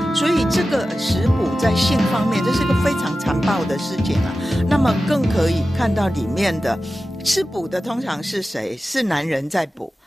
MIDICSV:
0, 0, Header, 1, 8, 480
1, 0, Start_track
1, 0, Key_signature, -1, "major"
1, 0, Tempo, 722892
1, 1798, Time_signature, 4, 2, 24, 8
1, 5941, End_track
2, 0, Start_track
2, 0, Title_t, "Ambient pad"
2, 0, Program_c, 0, 92
2, 0, Note_on_c, 0, 53, 81
2, 0, Note_on_c, 0, 72, 75
2, 0, Note_on_c, 0, 76, 81
2, 0, Note_on_c, 0, 81, 94
2, 3451, Note_off_c, 0, 76, 0
2, 3452, Note_off_c, 0, 53, 0
2, 3452, Note_off_c, 0, 72, 0
2, 3452, Note_off_c, 0, 81, 0
2, 3475, Note_on_c, 0, 60, 82
2, 3475, Note_on_c, 0, 69, 76
2, 3476, Note_on_c, 0, 76, 76
2, 5528, Note_off_c, 0, 69, 0
2, 5529, Note_off_c, 0, 60, 0
2, 5530, Note_off_c, 0, 76, 0
2, 5941, End_track
3, 0, Start_track
3, 0, Title_t, "Clean electric guitar"
3, 0, Program_c, 1, 27
3, 244, Note_on_c, 1, 60, 90
3, 246, Note_on_c, 1, 64, 82
3, 248, Note_on_c, 1, 65, 84
3, 253, Note_on_c, 1, 69, 102
3, 485, Note_off_c, 1, 60, 0
3, 487, Note_off_c, 1, 64, 0
3, 488, Note_off_c, 1, 65, 0
3, 489, Note_off_c, 1, 69, 0
3, 836, Note_on_c, 1, 60, 93
3, 839, Note_on_c, 1, 64, 89
3, 840, Note_on_c, 1, 65, 88
3, 846, Note_on_c, 1, 69, 106
3, 1141, Note_off_c, 1, 60, 0
3, 1142, Note_off_c, 1, 64, 0
3, 1144, Note_off_c, 1, 65, 0
3, 1145, Note_off_c, 1, 69, 0
3, 1793, Note_on_c, 1, 60, 111
3, 1798, Note_on_c, 1, 64, 105
3, 1798, Note_on_c, 1, 65, 103
3, 1802, Note_on_c, 1, 69, 127
3, 1980, Note_off_c, 1, 60, 0
3, 1982, Note_off_c, 1, 64, 0
3, 1983, Note_off_c, 1, 65, 0
3, 1984, Note_off_c, 1, 69, 0
3, 2162, Note_on_c, 1, 60, 88
3, 2166, Note_on_c, 1, 64, 87
3, 2168, Note_on_c, 1, 65, 84
3, 2171, Note_on_c, 1, 69, 98
3, 2405, Note_off_c, 1, 60, 0
3, 2406, Note_off_c, 1, 64, 0
3, 2407, Note_off_c, 1, 65, 0
3, 2409, Note_off_c, 1, 69, 0
3, 2753, Note_on_c, 1, 60, 90
3, 2756, Note_on_c, 1, 64, 85
3, 2758, Note_on_c, 1, 65, 82
3, 2762, Note_on_c, 1, 69, 103
3, 3060, Note_off_c, 1, 60, 0
3, 3061, Note_off_c, 1, 64, 0
3, 3062, Note_off_c, 1, 65, 0
3, 3064, Note_off_c, 1, 69, 0
3, 3462, Note_on_c, 1, 64, 89
3, 3477, Note_on_c, 1, 65, 80
3, 3494, Note_on_c, 1, 69, 95
3, 5515, Note_off_c, 1, 64, 0
3, 5531, Note_off_c, 1, 65, 0
3, 5548, Note_off_c, 1, 69, 0
3, 5941, End_track
4, 0, Start_track
4, 0, Title_t, "Tenor saxophone"
4, 0, Program_c, 2, 66
4, 0, Note_on_c, 2, 64, 112
4, 362, Note_on_c, 2, 57, 94
4, 372, Note_off_c, 2, 64, 0
4, 836, Note_off_c, 2, 57, 0
4, 840, Note_on_c, 2, 60, 111
4, 1558, Note_on_c, 2, 65, 119
4, 1568, Note_off_c, 2, 60, 0
4, 2278, Note_off_c, 2, 65, 0
4, 5941, End_track
5, 0, Start_track
5, 0, Title_t, "FM electric piano"
5, 0, Program_c, 3, 5
5, 0, Note_on_c, 3, 48, 88
5, 0, Note_on_c, 3, 53, 80
5, 0, Note_on_c, 3, 55, 80
5, 0, Note_on_c, 3, 62, 91
5, 1171, Note_off_c, 3, 48, 0
5, 1174, Note_off_c, 3, 53, 0
5, 1176, Note_off_c, 3, 55, 0
5, 1181, Note_off_c, 3, 62, 0
5, 1203, Note_on_c, 3, 48, 83
5, 1204, Note_on_c, 3, 53, 77
5, 1206, Note_on_c, 3, 55, 76
5, 1208, Note_on_c, 3, 57, 77
5, 1211, Note_on_c, 3, 76, 98
5, 1529, Note_off_c, 3, 48, 0
5, 1530, Note_off_c, 3, 53, 0
5, 1531, Note_off_c, 3, 55, 0
5, 1532, Note_off_c, 3, 57, 0
5, 1534, Note_off_c, 3, 76, 0
5, 1548, Note_on_c, 3, 48, 83
5, 1552, Note_on_c, 3, 53, 76
5, 1556, Note_on_c, 3, 55, 75
5, 1562, Note_on_c, 3, 57, 81
5, 1568, Note_on_c, 3, 62, 90
5, 3091, Note_off_c, 3, 48, 0
5, 3093, Note_off_c, 3, 53, 0
5, 3095, Note_off_c, 3, 55, 0
5, 3098, Note_off_c, 3, 57, 0
5, 3101, Note_off_c, 3, 62, 0
5, 3118, Note_on_c, 3, 48, 86
5, 3121, Note_on_c, 3, 53, 76
5, 3123, Note_on_c, 3, 55, 80
5, 3126, Note_on_c, 3, 57, 79
5, 3128, Note_on_c, 3, 76, 94
5, 3447, Note_off_c, 3, 48, 0
5, 3448, Note_off_c, 3, 53, 0
5, 3450, Note_off_c, 3, 55, 0
5, 3451, Note_off_c, 3, 57, 0
5, 3452, Note_off_c, 3, 76, 0
5, 3460, Note_on_c, 3, 48, 86
5, 3469, Note_on_c, 3, 53, 79
5, 3476, Note_on_c, 3, 55, 81
5, 3483, Note_on_c, 3, 57, 81
5, 3491, Note_on_c, 3, 76, 91
5, 5514, Note_off_c, 3, 48, 0
5, 5523, Note_off_c, 3, 53, 0
5, 5529, Note_off_c, 3, 55, 0
5, 5537, Note_off_c, 3, 57, 0
5, 5544, Note_off_c, 3, 76, 0
5, 5941, End_track
6, 0, Start_track
6, 0, Title_t, "Fretless electric bass"
6, 0, Program_c, 4, 35
6, 243, Note_on_c, 4, 36, 86
6, 325, Note_off_c, 4, 36, 0
6, 723, Note_on_c, 4, 29, 92
6, 805, Note_off_c, 4, 29, 0
6, 1077, Note_on_c, 4, 41, 86
6, 1170, Note_off_c, 4, 41, 0
6, 1206, Note_on_c, 4, 29, 84
6, 1286, Note_off_c, 4, 29, 0
6, 1686, Note_on_c, 4, 36, 98
6, 1766, Note_off_c, 4, 36, 0
6, 1797, Note_on_c, 4, 29, 102
6, 1890, Note_off_c, 4, 29, 0
6, 2166, Note_on_c, 4, 36, 90
6, 2246, Note_off_c, 4, 36, 0
6, 2646, Note_on_c, 4, 29, 94
6, 2726, Note_off_c, 4, 29, 0
6, 2996, Note_on_c, 4, 41, 86
6, 3090, Note_off_c, 4, 41, 0
6, 3127, Note_on_c, 4, 29, 110
6, 3207, Note_off_c, 4, 29, 0
6, 3476, Note_on_c, 4, 29, 98
6, 5130, Note_off_c, 4, 29, 0
6, 5941, End_track
7, 0, Start_track
7, 0, Title_t, "Muted clean electric guitar strokes"
7, 1444, Note_on_c, 9, 29, 33
7, 1511, Note_off_c, 9, 29, 0
7, 1684, Note_on_c, 9, 29, 93
7, 1750, Note_off_c, 9, 29, 0
7, 2641, Note_on_c, 9, 29, 33
7, 2707, Note_off_c, 9, 29, 0
7, 3363, Note_on_c, 9, 29, 35
7, 3429, Note_off_c, 9, 29, 0
7, 5941, End_track
8, 0, Start_track
8, 0, Title_t, "Drums"
8, 8, Note_on_c, 9, 42, 26
8, 8, Note_on_c, 9, 63, 30
8, 75, Note_off_c, 9, 42, 0
8, 75, Note_off_c, 9, 63, 0
8, 119, Note_on_c, 9, 42, 90
8, 185, Note_off_c, 9, 42, 0
8, 248, Note_on_c, 9, 42, 49
8, 248, Note_on_c, 9, 63, 58
8, 314, Note_off_c, 9, 42, 0
8, 314, Note_off_c, 9, 63, 0
8, 358, Note_on_c, 9, 38, 115
8, 358, Note_on_c, 9, 42, 51
8, 358, Note_on_c, 9, 63, 49
8, 424, Note_off_c, 9, 38, 0
8, 424, Note_off_c, 9, 42, 0
8, 424, Note_off_c, 9, 63, 0
8, 487, Note_on_c, 9, 42, 26
8, 487, Note_on_c, 9, 63, 28
8, 554, Note_off_c, 9, 42, 0
8, 554, Note_off_c, 9, 63, 0
8, 598, Note_on_c, 9, 42, 83
8, 664, Note_off_c, 9, 42, 0
8, 728, Note_on_c, 9, 42, 51
8, 728, Note_on_c, 9, 63, 51
8, 794, Note_off_c, 9, 42, 0
8, 794, Note_off_c, 9, 63, 0
8, 838, Note_on_c, 9, 36, 113
8, 839, Note_on_c, 9, 42, 54
8, 839, Note_on_c, 9, 63, 47
8, 904, Note_off_c, 9, 36, 0
8, 906, Note_off_c, 9, 42, 0
8, 906, Note_off_c, 9, 63, 0
8, 968, Note_on_c, 9, 42, 25
8, 968, Note_on_c, 9, 63, 28
8, 1034, Note_off_c, 9, 42, 0
8, 1034, Note_off_c, 9, 63, 0
8, 1078, Note_on_c, 9, 36, 57
8, 1078, Note_on_c, 9, 42, 94
8, 1144, Note_off_c, 9, 36, 0
8, 1145, Note_off_c, 9, 42, 0
8, 1208, Note_on_c, 9, 42, 54
8, 1208, Note_on_c, 9, 63, 61
8, 1274, Note_off_c, 9, 42, 0
8, 1274, Note_off_c, 9, 63, 0
8, 1320, Note_on_c, 9, 38, 112
8, 1320, Note_on_c, 9, 42, 51
8, 1320, Note_on_c, 9, 63, 47
8, 1386, Note_off_c, 9, 38, 0
8, 1386, Note_off_c, 9, 42, 0
8, 1386, Note_off_c, 9, 63, 0
8, 1449, Note_on_c, 9, 42, 26
8, 1449, Note_on_c, 9, 63, 31
8, 1515, Note_off_c, 9, 42, 0
8, 1515, Note_off_c, 9, 63, 0
8, 1560, Note_on_c, 9, 42, 87
8, 1627, Note_off_c, 9, 42, 0
8, 1688, Note_on_c, 9, 42, 54
8, 1688, Note_on_c, 9, 63, 60
8, 1754, Note_off_c, 9, 42, 0
8, 1754, Note_off_c, 9, 63, 0
8, 1798, Note_on_c, 9, 36, 108
8, 1798, Note_on_c, 9, 42, 58
8, 1798, Note_on_c, 9, 63, 49
8, 1864, Note_off_c, 9, 36, 0
8, 1864, Note_off_c, 9, 42, 0
8, 1864, Note_off_c, 9, 63, 0
8, 1928, Note_on_c, 9, 42, 26
8, 1928, Note_on_c, 9, 63, 29
8, 1995, Note_off_c, 9, 42, 0
8, 1995, Note_off_c, 9, 63, 0
8, 2038, Note_on_c, 9, 42, 92
8, 2105, Note_off_c, 9, 42, 0
8, 2166, Note_on_c, 9, 42, 54
8, 2166, Note_on_c, 9, 63, 56
8, 2232, Note_off_c, 9, 42, 0
8, 2232, Note_off_c, 9, 63, 0
8, 2278, Note_on_c, 9, 38, 112
8, 2278, Note_on_c, 9, 42, 54
8, 2278, Note_on_c, 9, 63, 49
8, 2345, Note_off_c, 9, 38, 0
8, 2345, Note_off_c, 9, 42, 0
8, 2345, Note_off_c, 9, 63, 0
8, 2408, Note_on_c, 9, 42, 26
8, 2408, Note_on_c, 9, 63, 28
8, 2474, Note_off_c, 9, 42, 0
8, 2474, Note_off_c, 9, 63, 0
8, 2518, Note_on_c, 9, 42, 85
8, 2584, Note_off_c, 9, 42, 0
8, 2645, Note_on_c, 9, 42, 52
8, 2645, Note_on_c, 9, 63, 54
8, 2712, Note_off_c, 9, 42, 0
8, 2712, Note_off_c, 9, 63, 0
8, 2757, Note_on_c, 9, 36, 118
8, 2757, Note_on_c, 9, 38, 63
8, 2757, Note_on_c, 9, 42, 55
8, 2757, Note_on_c, 9, 63, 51
8, 2823, Note_off_c, 9, 36, 0
8, 2823, Note_off_c, 9, 38, 0
8, 2823, Note_off_c, 9, 42, 0
8, 2823, Note_off_c, 9, 63, 0
8, 2886, Note_on_c, 9, 42, 25
8, 2886, Note_on_c, 9, 63, 29
8, 2953, Note_off_c, 9, 42, 0
8, 2953, Note_off_c, 9, 63, 0
8, 2997, Note_on_c, 9, 36, 58
8, 2997, Note_on_c, 9, 42, 98
8, 3063, Note_off_c, 9, 36, 0
8, 3064, Note_off_c, 9, 42, 0
8, 3127, Note_on_c, 9, 42, 60
8, 3127, Note_on_c, 9, 63, 65
8, 3193, Note_off_c, 9, 42, 0
8, 3193, Note_off_c, 9, 63, 0
8, 3238, Note_on_c, 9, 38, 121
8, 3238, Note_on_c, 9, 42, 53
8, 3238, Note_on_c, 9, 63, 48
8, 3304, Note_off_c, 9, 38, 0
8, 3304, Note_off_c, 9, 42, 0
8, 3304, Note_off_c, 9, 63, 0
8, 3365, Note_on_c, 9, 42, 29
8, 3365, Note_on_c, 9, 63, 30
8, 3432, Note_off_c, 9, 42, 0
8, 3432, Note_off_c, 9, 63, 0
8, 3477, Note_on_c, 9, 36, 111
8, 3477, Note_on_c, 9, 49, 82
8, 3543, Note_off_c, 9, 36, 0
8, 3544, Note_off_c, 9, 49, 0
8, 5941, End_track
0, 0, End_of_file